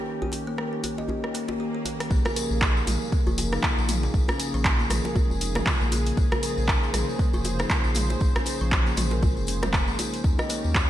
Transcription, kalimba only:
0.22 G4
0.47 A#3
0.58 A#4
0.73 D#4
0.83 A#3
0.98 D#5
1.09 C#4
1.34 A#3
1.60 G4
1.75 G4
1.85 A#3
2.11 A#3
2.25 A#4
2.36 F3
3.12 A#3
3.27 F3
3.52 D#4
3.63 F4
4.29 C#4
4.54 F3
4.65 F4
4.79 A#3
4.90 F3
5.05 A#4
5.16 G#3
5.41 D#4
5.66 F4
5.81 A#3
5.92 A#3
6.17 A#3
6.32 A#4
6.43 F3
7.19 A#3
7.34 F3
7.60 D#4
7.70 F4
8.36 C#4
8.61 F3
8.72 F4
8.86 A#3
8.97 F3
9.12 A#4
9.22 G#3
9.48 C#4
9.74 A#3
9.88 G#3
9.99 D#4
10.24 D#4
10.39 D#5
10.50 A#3
10.75 G4

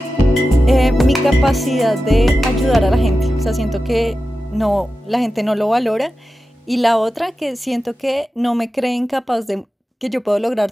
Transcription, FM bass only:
0.19 F#1
0.51 B1
0.83 F#1
1.00 B1
1.32 B1
2.10 F#1
2.59 A1
2.75 B1

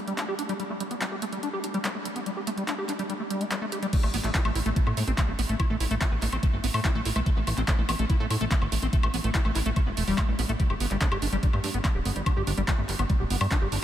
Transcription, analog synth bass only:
4.03 A1
4.14 A1
4.24 A1
4.45 A1
4.55 A1
4.66 A1
4.87 A2
4.97 A2
5.08 A1
5.28 G1
5.39 A1
5.49 A1
5.70 A1
5.80 A1
5.91 A1
6.12 A1
6.22 A1
6.33 A1
6.53 G1
6.64 A1
6.74 A2
6.95 A1
7.05 A1
7.16 B1
7.37 A1
7.47 A1
7.58 A1
7.78 A1
7.89 A1
7.99 A1
8.20 A2
8.30 A2
8.41 A1
8.62 G1
8.72 A1
8.83 A1
9.03 A1
9.14 A1
9.24 A1
9.45 A1
9.55 A1
9.66 A1
9.87 G1
9.97 E1
10.08 E1
10.28 A1
10.39 A1
10.49 A1
10.70 G1
10.81 G1
10.91 G1
11.12 G1
11.22 G1
11.33 G1
11.53 G2
11.64 G2
11.74 G1
11.95 D1
12.05 G1
12.16 G1
12.37 G1
12.47 G1
12.58 G1
12.78 G1
12.89 G1
12.99 G1
13.20 D1
13.30 G1
13.41 G2
13.62 G1
13.72 G1

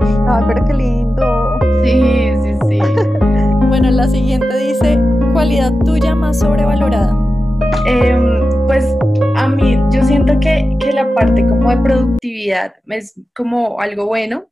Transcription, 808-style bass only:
0.01 F1
0.32 C2
0.61 F1
1.61 C#2
2.61 G#2
3.21 G#1
3.81 G#1
4.81 A#1
5.81 A#1
6.41 F1
6.72 C2
7.01 F1
8.01 C#2
9.01 G#2
9.61 G#1
10.21 G#1
11.21 A#1

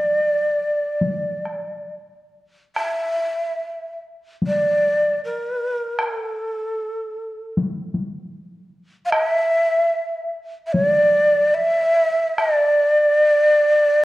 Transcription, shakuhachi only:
Already playing: D5
2.76 E5
4.47 D5
5.24 A#4
6.02 A4
9.05 F5
9.10 D#5
9.23 E5
10.67 E5
10.73 C#5
10.87 D5
11.54 E5
12.39 D5

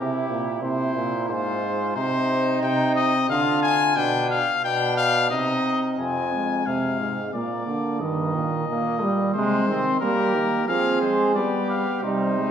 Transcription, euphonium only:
Already playing: C3
0.29 A#2
0.62 C3
0.96 A#2
1.29 G#2
1.96 C3
2.63 C3
3.29 D3
3.96 B2
4.64 B2
5.31 C3
5.99 F2
6.67 C3
7.00 G#2
7.34 A#2
7.67 D3
8.01 G2
8.34 A#2
8.68 A#2
9.35 C3
9.68 D#3
10.01 G3
10.35 D#3
10.68 F3
11.02 G#3
11.35 G3
12.03 C3

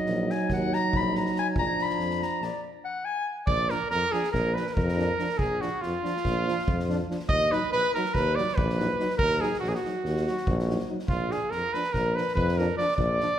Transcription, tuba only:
0.06 A#1
0.50 D#2
0.93 A#1
1.55 A#1
1.98 F2
2.42 A#1
3.46 A#1
3.90 F2
4.34 A#1
4.77 F2
5.39 A#1
5.82 F2
6.24 A#1
6.67 F2
7.29 D#2
7.71 A#1
8.14 D#2
8.58 A#1
9.19 D#2
9.62 A#1
10.04 D#2
10.47 A#1
11.08 A#1
11.51 F2
11.94 A#1
12.36 F2
12.98 A#1

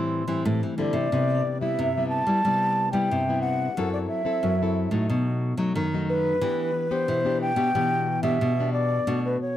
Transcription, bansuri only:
Already playing: C6
0.79 D5
1.61 E5
2.09 A5
2.92 G5
3.42 F#5
3.93 D5
4.08 E5
6.09 B4
6.92 C5
7.41 G5
8.23 E5
8.73 D5
9.25 B4
9.41 C#5

